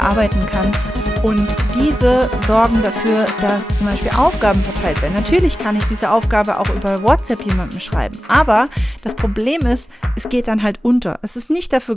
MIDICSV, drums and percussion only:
0, 0, Header, 1, 2, 480
1, 0, Start_track
1, 0, Key_signature, 5, "minor"
1, 0, Tempo, 422535
1, 361, Time_signature, 4, 2, 24, 8
1, 13397, End_track
2, 0, Start_track
2, 0, Title_t, "Drums"
2, 1, Note_on_c, 9, 42, 52
2, 1, Note_on_c, 9, 60, 84
2, 114, Note_off_c, 9, 42, 0
2, 114, Note_off_c, 9, 60, 0
2, 121, Note_on_c, 9, 46, 101
2, 121, Note_on_c, 9, 51, 81
2, 234, Note_off_c, 9, 46, 0
2, 234, Note_off_c, 9, 51, 0
2, 241, Note_on_c, 9, 42, 55
2, 355, Note_off_c, 9, 42, 0
2, 361, Note_on_c, 9, 36, 116
2, 361, Note_on_c, 9, 42, 81
2, 361, Note_on_c, 9, 51, 58
2, 475, Note_off_c, 9, 36, 0
2, 475, Note_off_c, 9, 42, 0
2, 475, Note_off_c, 9, 51, 0
2, 481, Note_on_c, 9, 42, 57
2, 595, Note_off_c, 9, 42, 0
2, 601, Note_on_c, 9, 46, 105
2, 601, Note_on_c, 9, 51, 88
2, 715, Note_off_c, 9, 46, 0
2, 715, Note_off_c, 9, 51, 0
2, 721, Note_on_c, 9, 42, 53
2, 721, Note_on_c, 9, 60, 42
2, 835, Note_off_c, 9, 42, 0
2, 835, Note_off_c, 9, 60, 0
2, 841, Note_on_c, 9, 36, 116
2, 841, Note_on_c, 9, 39, 127
2, 841, Note_on_c, 9, 42, 87
2, 841, Note_on_c, 9, 51, 64
2, 955, Note_off_c, 9, 36, 0
2, 955, Note_off_c, 9, 39, 0
2, 955, Note_off_c, 9, 42, 0
2, 955, Note_off_c, 9, 51, 0
2, 961, Note_on_c, 9, 42, 56
2, 1075, Note_off_c, 9, 42, 0
2, 1081, Note_on_c, 9, 46, 110
2, 1081, Note_on_c, 9, 51, 87
2, 1195, Note_off_c, 9, 46, 0
2, 1195, Note_off_c, 9, 51, 0
2, 1201, Note_on_c, 9, 42, 53
2, 1315, Note_off_c, 9, 42, 0
2, 1321, Note_on_c, 9, 36, 122
2, 1321, Note_on_c, 9, 42, 84
2, 1321, Note_on_c, 9, 51, 59
2, 1321, Note_on_c, 9, 60, 82
2, 1435, Note_off_c, 9, 36, 0
2, 1435, Note_off_c, 9, 42, 0
2, 1435, Note_off_c, 9, 51, 0
2, 1435, Note_off_c, 9, 60, 0
2, 1441, Note_on_c, 9, 42, 54
2, 1555, Note_off_c, 9, 42, 0
2, 1561, Note_on_c, 9, 46, 103
2, 1561, Note_on_c, 9, 51, 83
2, 1675, Note_off_c, 9, 46, 0
2, 1675, Note_off_c, 9, 51, 0
2, 1681, Note_on_c, 9, 42, 54
2, 1795, Note_off_c, 9, 42, 0
2, 1801, Note_on_c, 9, 36, 124
2, 1801, Note_on_c, 9, 39, 117
2, 1801, Note_on_c, 9, 42, 87
2, 1801, Note_on_c, 9, 51, 59
2, 1915, Note_off_c, 9, 36, 0
2, 1915, Note_off_c, 9, 39, 0
2, 1915, Note_off_c, 9, 42, 0
2, 1915, Note_off_c, 9, 51, 0
2, 1921, Note_on_c, 9, 42, 54
2, 2035, Note_off_c, 9, 42, 0
2, 2041, Note_on_c, 9, 46, 100
2, 2041, Note_on_c, 9, 51, 85
2, 2041, Note_on_c, 9, 60, 43
2, 2155, Note_off_c, 9, 46, 0
2, 2155, Note_off_c, 9, 51, 0
2, 2155, Note_off_c, 9, 60, 0
2, 2161, Note_on_c, 9, 42, 58
2, 2275, Note_off_c, 9, 42, 0
2, 2281, Note_on_c, 9, 36, 121
2, 2281, Note_on_c, 9, 42, 82
2, 2281, Note_on_c, 9, 51, 58
2, 2395, Note_off_c, 9, 36, 0
2, 2395, Note_off_c, 9, 42, 0
2, 2395, Note_off_c, 9, 51, 0
2, 2401, Note_on_c, 9, 42, 59
2, 2515, Note_off_c, 9, 42, 0
2, 2521, Note_on_c, 9, 46, 104
2, 2521, Note_on_c, 9, 51, 86
2, 2635, Note_off_c, 9, 46, 0
2, 2635, Note_off_c, 9, 51, 0
2, 2642, Note_on_c, 9, 42, 58
2, 2642, Note_on_c, 9, 60, 77
2, 2755, Note_off_c, 9, 42, 0
2, 2755, Note_off_c, 9, 60, 0
2, 2761, Note_on_c, 9, 36, 117
2, 2761, Note_on_c, 9, 39, 127
2, 2761, Note_on_c, 9, 42, 90
2, 2761, Note_on_c, 9, 51, 61
2, 2875, Note_off_c, 9, 36, 0
2, 2875, Note_off_c, 9, 39, 0
2, 2875, Note_off_c, 9, 42, 0
2, 2875, Note_off_c, 9, 51, 0
2, 2881, Note_on_c, 9, 42, 57
2, 2995, Note_off_c, 9, 42, 0
2, 3001, Note_on_c, 9, 46, 106
2, 3001, Note_on_c, 9, 51, 88
2, 3115, Note_off_c, 9, 46, 0
2, 3115, Note_off_c, 9, 51, 0
2, 3122, Note_on_c, 9, 42, 54
2, 3235, Note_off_c, 9, 42, 0
2, 3242, Note_on_c, 9, 42, 86
2, 3242, Note_on_c, 9, 51, 58
2, 3355, Note_off_c, 9, 42, 0
2, 3355, Note_off_c, 9, 51, 0
2, 3362, Note_on_c, 9, 42, 54
2, 3362, Note_on_c, 9, 60, 38
2, 3475, Note_off_c, 9, 42, 0
2, 3475, Note_off_c, 9, 60, 0
2, 3482, Note_on_c, 9, 46, 106
2, 3482, Note_on_c, 9, 51, 85
2, 3595, Note_off_c, 9, 46, 0
2, 3595, Note_off_c, 9, 51, 0
2, 3602, Note_on_c, 9, 42, 55
2, 3715, Note_off_c, 9, 42, 0
2, 3722, Note_on_c, 9, 39, 127
2, 3722, Note_on_c, 9, 42, 90
2, 3722, Note_on_c, 9, 51, 59
2, 3836, Note_off_c, 9, 39, 0
2, 3836, Note_off_c, 9, 42, 0
2, 3836, Note_off_c, 9, 51, 0
2, 3842, Note_on_c, 9, 42, 52
2, 3955, Note_off_c, 9, 42, 0
2, 3962, Note_on_c, 9, 46, 104
2, 3962, Note_on_c, 9, 51, 79
2, 3962, Note_on_c, 9, 60, 80
2, 4076, Note_off_c, 9, 46, 0
2, 4076, Note_off_c, 9, 51, 0
2, 4076, Note_off_c, 9, 60, 0
2, 4082, Note_on_c, 9, 42, 58
2, 4195, Note_off_c, 9, 42, 0
2, 4202, Note_on_c, 9, 36, 120
2, 4202, Note_on_c, 9, 42, 81
2, 4315, Note_off_c, 9, 36, 0
2, 4315, Note_off_c, 9, 42, 0
2, 4321, Note_on_c, 9, 42, 56
2, 4435, Note_off_c, 9, 42, 0
2, 4442, Note_on_c, 9, 46, 106
2, 4442, Note_on_c, 9, 60, 38
2, 4555, Note_off_c, 9, 46, 0
2, 4555, Note_off_c, 9, 60, 0
2, 4561, Note_on_c, 9, 42, 56
2, 4675, Note_off_c, 9, 42, 0
2, 4681, Note_on_c, 9, 39, 127
2, 4681, Note_on_c, 9, 42, 83
2, 4682, Note_on_c, 9, 36, 118
2, 4795, Note_off_c, 9, 36, 0
2, 4795, Note_off_c, 9, 39, 0
2, 4795, Note_off_c, 9, 42, 0
2, 4802, Note_on_c, 9, 42, 53
2, 4915, Note_off_c, 9, 42, 0
2, 4921, Note_on_c, 9, 46, 105
2, 5035, Note_off_c, 9, 46, 0
2, 5041, Note_on_c, 9, 42, 53
2, 5041, Note_on_c, 9, 60, 70
2, 5155, Note_off_c, 9, 42, 0
2, 5155, Note_off_c, 9, 60, 0
2, 5161, Note_on_c, 9, 42, 84
2, 5162, Note_on_c, 9, 36, 125
2, 5275, Note_off_c, 9, 36, 0
2, 5275, Note_off_c, 9, 42, 0
2, 5281, Note_on_c, 9, 42, 54
2, 5395, Note_off_c, 9, 42, 0
2, 5401, Note_on_c, 9, 46, 104
2, 5515, Note_off_c, 9, 46, 0
2, 5521, Note_on_c, 9, 39, 39
2, 5521, Note_on_c, 9, 42, 51
2, 5635, Note_off_c, 9, 39, 0
2, 5635, Note_off_c, 9, 42, 0
2, 5641, Note_on_c, 9, 39, 121
2, 5641, Note_on_c, 9, 42, 85
2, 5642, Note_on_c, 9, 36, 114
2, 5755, Note_off_c, 9, 36, 0
2, 5755, Note_off_c, 9, 39, 0
2, 5755, Note_off_c, 9, 42, 0
2, 5761, Note_on_c, 9, 42, 52
2, 5761, Note_on_c, 9, 60, 38
2, 5875, Note_off_c, 9, 42, 0
2, 5875, Note_off_c, 9, 60, 0
2, 5881, Note_on_c, 9, 46, 103
2, 5995, Note_off_c, 9, 46, 0
2, 6001, Note_on_c, 9, 42, 57
2, 6115, Note_off_c, 9, 42, 0
2, 6121, Note_on_c, 9, 36, 127
2, 6121, Note_on_c, 9, 42, 81
2, 6235, Note_off_c, 9, 36, 0
2, 6235, Note_off_c, 9, 42, 0
2, 6241, Note_on_c, 9, 42, 54
2, 6355, Note_off_c, 9, 42, 0
2, 6361, Note_on_c, 9, 46, 111
2, 6361, Note_on_c, 9, 60, 72
2, 6475, Note_off_c, 9, 46, 0
2, 6475, Note_off_c, 9, 60, 0
2, 6481, Note_on_c, 9, 42, 53
2, 6595, Note_off_c, 9, 42, 0
2, 6601, Note_on_c, 9, 36, 120
2, 6601, Note_on_c, 9, 39, 127
2, 6601, Note_on_c, 9, 42, 85
2, 6715, Note_off_c, 9, 36, 0
2, 6715, Note_off_c, 9, 39, 0
2, 6715, Note_off_c, 9, 42, 0
2, 6721, Note_on_c, 9, 42, 53
2, 6835, Note_off_c, 9, 42, 0
2, 6841, Note_on_c, 9, 46, 108
2, 6955, Note_off_c, 9, 46, 0
2, 6961, Note_on_c, 9, 42, 52
2, 7075, Note_off_c, 9, 42, 0
2, 7081, Note_on_c, 9, 36, 127
2, 7081, Note_on_c, 9, 42, 76
2, 7081, Note_on_c, 9, 60, 37
2, 7195, Note_off_c, 9, 36, 0
2, 7195, Note_off_c, 9, 42, 0
2, 7195, Note_off_c, 9, 60, 0
2, 7201, Note_on_c, 9, 42, 53
2, 7315, Note_off_c, 9, 42, 0
2, 7321, Note_on_c, 9, 46, 107
2, 7435, Note_off_c, 9, 46, 0
2, 7441, Note_on_c, 9, 42, 52
2, 7555, Note_off_c, 9, 42, 0
2, 7561, Note_on_c, 9, 36, 126
2, 7561, Note_on_c, 9, 39, 125
2, 7561, Note_on_c, 9, 42, 81
2, 7675, Note_off_c, 9, 36, 0
2, 7675, Note_off_c, 9, 39, 0
2, 7675, Note_off_c, 9, 42, 0
2, 7681, Note_on_c, 9, 42, 53
2, 7681, Note_on_c, 9, 60, 70
2, 7795, Note_off_c, 9, 42, 0
2, 7795, Note_off_c, 9, 60, 0
2, 7801, Note_on_c, 9, 46, 106
2, 7915, Note_off_c, 9, 46, 0
2, 7921, Note_on_c, 9, 42, 57
2, 8035, Note_off_c, 9, 42, 0
2, 8041, Note_on_c, 9, 36, 127
2, 8041, Note_on_c, 9, 42, 71
2, 8154, Note_off_c, 9, 42, 0
2, 8155, Note_off_c, 9, 36, 0
2, 8161, Note_on_c, 9, 42, 53
2, 8275, Note_off_c, 9, 42, 0
2, 8281, Note_on_c, 9, 46, 105
2, 8395, Note_off_c, 9, 46, 0
2, 8401, Note_on_c, 9, 42, 51
2, 8401, Note_on_c, 9, 60, 37
2, 8515, Note_off_c, 9, 42, 0
2, 8515, Note_off_c, 9, 60, 0
2, 8521, Note_on_c, 9, 36, 127
2, 8521, Note_on_c, 9, 39, 123
2, 8521, Note_on_c, 9, 42, 81
2, 8635, Note_off_c, 9, 36, 0
2, 8635, Note_off_c, 9, 39, 0
2, 8635, Note_off_c, 9, 42, 0
2, 8641, Note_on_c, 9, 42, 50
2, 8755, Note_off_c, 9, 42, 0
2, 8761, Note_on_c, 9, 46, 116
2, 8875, Note_off_c, 9, 46, 0
2, 8881, Note_on_c, 9, 42, 49
2, 8995, Note_off_c, 9, 42, 0
2, 9001, Note_on_c, 9, 36, 127
2, 9002, Note_on_c, 9, 42, 75
2, 9002, Note_on_c, 9, 60, 79
2, 9115, Note_off_c, 9, 36, 0
2, 9115, Note_off_c, 9, 42, 0
2, 9115, Note_off_c, 9, 60, 0
2, 9122, Note_on_c, 9, 42, 50
2, 9235, Note_off_c, 9, 42, 0
2, 9241, Note_on_c, 9, 46, 112
2, 9355, Note_off_c, 9, 46, 0
2, 9362, Note_on_c, 9, 39, 37
2, 9362, Note_on_c, 9, 42, 51
2, 9475, Note_off_c, 9, 39, 0
2, 9475, Note_off_c, 9, 42, 0
2, 9481, Note_on_c, 9, 36, 124
2, 9482, Note_on_c, 9, 39, 119
2, 9482, Note_on_c, 9, 42, 75
2, 9595, Note_off_c, 9, 36, 0
2, 9595, Note_off_c, 9, 39, 0
2, 9595, Note_off_c, 9, 42, 0
2, 9602, Note_on_c, 9, 42, 48
2, 9716, Note_off_c, 9, 42, 0
2, 9722, Note_on_c, 9, 46, 106
2, 9722, Note_on_c, 9, 60, 37
2, 9835, Note_off_c, 9, 46, 0
2, 9835, Note_off_c, 9, 60, 0
2, 9842, Note_on_c, 9, 42, 52
2, 9955, Note_off_c, 9, 42, 0
2, 9961, Note_on_c, 9, 36, 125
2, 9961, Note_on_c, 9, 42, 74
2, 10075, Note_off_c, 9, 36, 0
2, 10075, Note_off_c, 9, 42, 0
2, 10081, Note_on_c, 9, 42, 50
2, 10195, Note_off_c, 9, 42, 0
2, 10201, Note_on_c, 9, 46, 105
2, 10315, Note_off_c, 9, 46, 0
2, 10321, Note_on_c, 9, 42, 49
2, 10321, Note_on_c, 9, 60, 78
2, 10435, Note_off_c, 9, 42, 0
2, 10435, Note_off_c, 9, 60, 0
2, 10441, Note_on_c, 9, 36, 118
2, 10442, Note_on_c, 9, 39, 119
2, 10442, Note_on_c, 9, 42, 76
2, 10555, Note_off_c, 9, 36, 0
2, 10555, Note_off_c, 9, 39, 0
2, 10555, Note_off_c, 9, 42, 0
2, 10562, Note_on_c, 9, 42, 50
2, 10675, Note_off_c, 9, 42, 0
2, 10682, Note_on_c, 9, 46, 114
2, 10795, Note_off_c, 9, 46, 0
2, 10801, Note_on_c, 9, 42, 47
2, 10915, Note_off_c, 9, 42, 0
2, 10921, Note_on_c, 9, 36, 127
2, 10922, Note_on_c, 9, 42, 71
2, 11035, Note_off_c, 9, 36, 0
2, 11035, Note_off_c, 9, 42, 0
2, 11041, Note_on_c, 9, 42, 47
2, 11041, Note_on_c, 9, 60, 38
2, 11155, Note_off_c, 9, 42, 0
2, 11155, Note_off_c, 9, 60, 0
2, 11161, Note_on_c, 9, 46, 106
2, 11275, Note_off_c, 9, 46, 0
2, 11282, Note_on_c, 9, 42, 47
2, 11395, Note_off_c, 9, 42, 0
2, 11401, Note_on_c, 9, 36, 124
2, 11401, Note_on_c, 9, 39, 116
2, 11515, Note_off_c, 9, 36, 0
2, 11515, Note_off_c, 9, 39, 0
2, 11521, Note_on_c, 9, 42, 46
2, 11635, Note_off_c, 9, 42, 0
2, 11641, Note_on_c, 9, 46, 102
2, 11641, Note_on_c, 9, 60, 75
2, 11755, Note_off_c, 9, 46, 0
2, 11755, Note_off_c, 9, 60, 0
2, 11761, Note_on_c, 9, 42, 48
2, 11875, Note_off_c, 9, 42, 0
2, 13397, End_track
0, 0, End_of_file